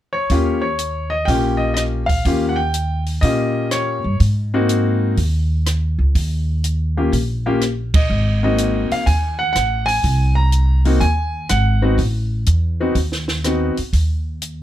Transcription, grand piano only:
0.13 0.60 C#5 medium
0.31 0.60 A#3 medium
0.31 0.60 C#4 soft
0.31 0.60 F4 soft
0.31 0.60 G4 medium
0.62 1.13 C#5 medium
1.10 1.27 D#5 medium
1.25 2.03 A#3 medium
1.25 2.03 C#4 soft
1.25 2.03 F4 soft
1.25 2.03 G4 medium
1.25 1.60 G5 medium
1.57 1.73 D#5 medium
1.74 1.82 D#5 medium
2.06 2.44 F5 medium
2.26 2.55 A#3 medium
2.26 2.55 C#4 soft
2.26 2.55 F4 medium
2.26 2.55 G4 medium
2.49 2.58 F#5 medium
2.56 3.02 G5 medium
3.21 3.98 A#3 soft
3.21 3.98 C#4 soft
3.21 3.98 F4 soft
3.21 3.99 G4 medium
3.21 3.72 D#5 medium
3.71 4.17 C#5 medium
4.54 5.15 A#3 medium
4.54 5.15 C4 medium
4.54 5.15 D#4 medium
4.54 5.15 F#4 medium
6.97 7.11 A#3 medium
6.97 7.11 C#4 soft
6.97 7.11 F4 soft
6.97 7.11 G4 medium
7.46 7.60 A#3 medium
7.46 7.60 C#4 medium
7.46 7.60 F4 medium
7.46 7.60 G4 medium
7.95 8.43 D#5 medium
8.43 9.04 A#3 medium
8.43 9.04 C4 medium
8.43 9.04 D#4 soft
8.43 9.04 F#4 medium
8.43 8.93 D#5 medium
8.92 9.06 F5 medium
9.06 9.37 G#5 medium
9.39 9.51 F#5 medium
9.53 9.88 F#5 medium
9.86 10.32 G#5 loud
10.35 10.81 A#5 medium
10.85 11.00 A#3 medium
10.85 11.00 C4 medium
10.85 11.00 D#4 medium
10.85 11.00 F#4 medium
11.00 11.46 G#5 loud
11.50 11.95 F#5 medium
11.82 11.97 B3 medium
11.82 11.97 C4 medium
11.82 11.97 D#4 medium
11.82 11.97 F#4 medium
12.80 12.94 B3 medium
12.80 12.94 C4 medium
12.80 12.94 D#4 medium
12.80 12.95 F#4 medium
13.45 13.74 B3 medium
13.45 13.74 C4 soft
13.45 13.74 D#4 soft
13.45 13.75 F#4 medium

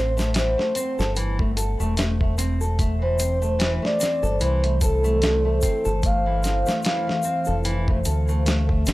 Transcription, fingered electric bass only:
0.00 0.54 A1 medium
0.99 1.76 G1 medium
1.80 3.78 E1 medium
4.23 4.39 G1 medium
4.41 5.59 C2 medium
5.86 6.63 G1 medium
7.48 8.03 F1 medium
8.07 8.84 D2 loud
8.87 8.93 F#1 medium

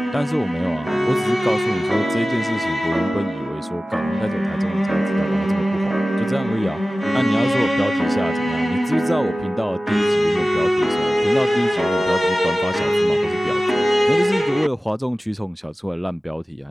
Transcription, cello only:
0.00 0.84 B3 medium
0.88 1.92 F#4 medium
1.90 3.43 E4 medium
3.92 6.99 G3 medium
7.02 8.02 C#4 medium
8.01 9.41 B3 medium
9.89 10.37 G#4 medium
10.35 10.84 F#4 medium
10.83 11.81 G#4 medium
11.79 12.77 A#4 medium
12.76 13.24 G#4 medium
13.23 13.71 F#4 medium
13.69 14.33 G#4 loud
14.32 14.42 A#4 medium
14.40 14.50 G#4 medium
14.49 14.58 F#4 medium
14.57 14.66 G#4 medium

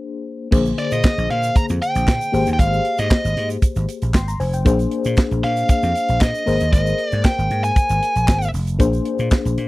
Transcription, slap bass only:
0.52 0.71 A#1 loud
0.92 1.01 A#2 medium
1.18 1.27 A#1 loud
1.30 1.49 A#2 loud
1.70 1.79 F2 loud
1.95 2.04 A#1 medium
2.08 2.18 A#2 medium
2.33 2.43 G#1 loud
2.47 2.56 D#2 medium
2.59 2.78 G#1 loud
2.99 3.08 G#2 medium
3.25 3.34 G#1 loud
3.37 3.56 G#2 loud
3.76 3.85 G#1 medium
4.02 4.14 A#1 medium
4.14 4.33 G#1 medium
4.40 4.66 F1 medium
4.66 4.85 A#1 loud
5.05 5.14 A#2 loud
5.31 5.40 A#1 loud
5.44 5.63 A#2 loud
5.83 5.92 F2 medium
6.09 6.18 A#1 medium
6.21 6.31 A#2 medium
6.47 6.57 G#1 medium
6.61 6.70 D#2 medium
6.73 6.92 G#1 loud
7.13 7.22 G#2 medium
7.38 7.47 G#1 medium
7.51 7.70 G#2 loud
7.90 7.99 G#1 medium
8.16 8.28 A#1 medium
8.28 8.47 G#1 medium
8.54 8.80 F1 medium
8.80 8.99 A#1 loud
9.19 9.28 A#2 medium
9.45 9.54 A#1 medium
9.57 9.68 A#2 loud

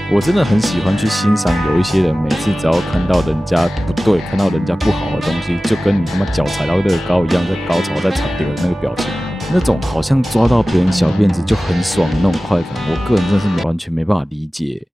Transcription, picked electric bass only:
0.00 0.15 G1 medium
0.22 0.57 G1 medium
0.63 0.98 G1 medium
1.05 1.40 G2 medium
1.48 1.82 G1 medium
1.91 2.25 G1 medium
2.31 2.66 G1 medium
2.74 3.08 G1 medium
3.15 3.49 G1 medium
3.58 3.92 G1 medium
4.01 4.34 G1 medium
4.43 4.76 G2 medium
4.81 5.16 G1 medium
5.25 5.59 G1 medium
5.66 6.00 G1 medium
6.07 6.42 G1 medium
6.49 6.83 G1 medium
6.92 7.26 G1 medium
7.32 7.67 G1 medium
7.74 8.09 G2 medium
8.16 8.50 G1 medium
8.57 8.92 G1 medium
8.98 9.33 G1 medium
9.41 9.76 G1 medium
9.83 10.17 G1 medium
10.26 10.60 G1 medium
10.66 11.01 G1 medium
11.08 11.51 G2 medium
11.50 11.75 G1 medium
11.91 12.17 G1 medium
12.34 12.59 G1 medium
12.76 13.01 G1 medium
13.17 13.43 G1 medium
13.59 13.63 G1 medium

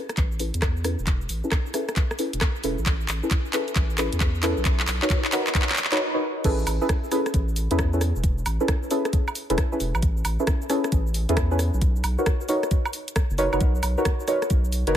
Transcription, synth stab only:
0.40 0.53 C#4 medium
0.40 0.53 E4 medium
0.40 0.53 G#4 medium
0.40 0.53 A4 medium
0.40 0.53 B4 medium
0.84 0.98 C#4 medium
0.84 0.98 E4 medium
0.84 0.98 G#4 medium
0.84 0.98 A4 medium
0.84 0.98 B4 loud
1.44 1.48 C#4 medium
1.44 1.48 E4 medium
1.44 1.48 G#4 medium
1.44 1.48 A4 medium
1.44 1.48 B4 medium
1.74 1.87 C#4 loud
1.74 1.87 E4 medium
1.74 1.87 G#4 medium
1.74 1.87 A4 medium
1.74 1.87 B4 loud
2.19 2.32 C#4 medium
2.19 2.32 E4 medium
2.19 2.32 G#4 medium
2.19 2.32 A4 medium
2.19 2.32 B4 medium
2.64 2.77 C#4 medium
2.64 2.77 E4 medium
2.64 2.77 G#4 medium
2.64 2.77 A4 medium
2.64 2.77 B4 medium
3.23 3.28 C#4 medium
3.23 3.28 E4 medium
3.23 3.28 G#4 medium
3.23 3.28 A4 medium
3.23 3.28 B4 medium
3.53 3.67 C#4 medium
3.53 3.67 E4 medium
3.53 3.67 G#4 medium
3.53 3.67 A4 medium
3.53 3.67 B4 loud
3.98 4.11 C#4 medium
3.98 4.11 E4 medium
3.98 4.11 G#4 medium
3.98 4.11 A4 medium
3.98 4.11 B4 medium
4.43 4.56 C#4 medium
4.43 4.56 E4 medium
4.43 4.56 G#4 medium
4.43 4.56 A4 medium
4.43 4.56 B4 medium
5.02 5.07 D#4 medium
5.02 5.07 F#4 medium
5.02 5.07 A#4 medium
5.02 5.07 B4 medium
5.02 5.07 C#5 medium
5.32 5.46 D#4 medium
5.32 5.46 F#4 medium
5.32 5.46 A#4 medium
5.32 5.46 B4 medium
5.32 5.46 C#5 loud
5.92 5.99 D#4 medium
5.92 5.99 F#4 medium
5.92 5.99 A#4 medium
5.92 5.99 B4 medium
5.92 5.99 C#5 loud
6.14 6.21 D#4 medium
6.14 6.21 F#4 medium
6.14 6.21 A#4 medium
6.14 6.21 B4 medium
6.14 6.21 C#5 medium
6.44 6.76 C#4 loud
6.44 6.76 E4 medium
6.44 6.76 G#4 medium
6.44 6.76 A4 medium
6.44 6.76 B4 loud
6.81 6.86 C#4 medium
6.81 6.86 E4 medium
6.81 6.86 G#4 medium
6.81 6.86 A4 medium
6.81 6.86 B4 medium
7.12 7.25 C#4 loud
7.12 7.25 E4 medium
7.12 7.25 G#4 medium
7.12 7.25 A4 medium
7.12 7.25 B4 loud
7.71 7.78 C#4 medium
7.71 7.78 E4 medium
7.71 7.78 G#4 medium
7.71 7.78 A4 medium
7.71 7.78 B4 loud
7.93 8.00 C#4 medium
7.93 8.00 E4 medium
7.93 8.00 G#4 medium
7.93 8.00 A4 medium
7.93 8.00 B4 medium
8.60 8.65 C#4 medium
8.60 8.65 E4 medium
8.60 8.65 G#4 medium
8.60 8.65 A4 medium
8.60 8.65 B4 medium
8.91 9.04 C#4 loud
8.91 9.04 E4 medium
8.91 9.04 G#4 medium
8.91 9.04 A4 medium
8.91 9.04 B4 loud
9.50 9.57 C#4 medium
9.50 9.57 E4 medium
9.50 9.57 G#4 medium
9.50 9.57 A4 medium
9.50 9.57 B4 loud
9.72 9.79 C#4 medium
9.72 9.79 E4 medium
9.72 9.79 G#4 medium
9.72 9.79 A4 medium
9.72 9.79 B4 medium
10.40 10.44 C#4 medium
10.40 10.44 E4 medium
10.40 10.44 G#4 medium
10.40 10.44 A4 medium
10.40 10.44 B4 medium
10.70 10.83 C#4 loud
10.70 10.83 E4 medium
10.70 10.83 G#4 medium
10.70 10.83 A4 medium
10.70 10.83 B4 loud
11.29 11.36 C#4 medium
11.29 11.36 E4 medium
11.29 11.36 G#4 medium
11.29 11.36 A4 medium
11.29 11.36 B4 loud
11.51 11.58 C#4 medium
11.51 11.59 E4 medium
11.51 11.59 G#4 medium
11.51 11.59 A4 medium
11.51 11.59 B4 medium
12.18 12.23 D#4 medium
12.18 12.23 F#4 medium
12.18 12.23 A#4 medium
12.18 12.23 B4 medium
12.18 12.23 C#5 medium
12.49 12.62 D#4 loud
12.49 12.62 F#4 medium
12.49 12.62 A#4 medium
12.49 12.62 B4 medium
12.49 12.62 C#5 loud
13.38 13.47 D#4 medium
13.38 13.47 F#4 medium
13.38 13.47 A#4 medium
13.38 13.47 B4 medium
13.38 13.47 C#5 loud
13.53 13.60 D#4 medium
13.53 13.60 F#4 medium
13.53 13.60 A#4 medium
13.53 13.60 B4 medium
13.53 13.60 C#5 medium
13.98 14.02 D#4 medium
13.98 14.02 F#4 medium
13.98 14.02 A#4 medium
13.98 14.02 B4 medium
13.98 14.02 C#5 medium
14.28 14.41 D#4 medium
14.28 14.41 F#4 medium
14.28 14.41 A#4 medium
14.28 14.41 B4 medium
14.28 14.41 C#5 loud
14.87 14.94 D#4 medium
14.87 14.94 F#4 medium
14.87 14.94 A#4 medium
14.87 14.94 B4 medium
14.87 14.94 C#5 loud

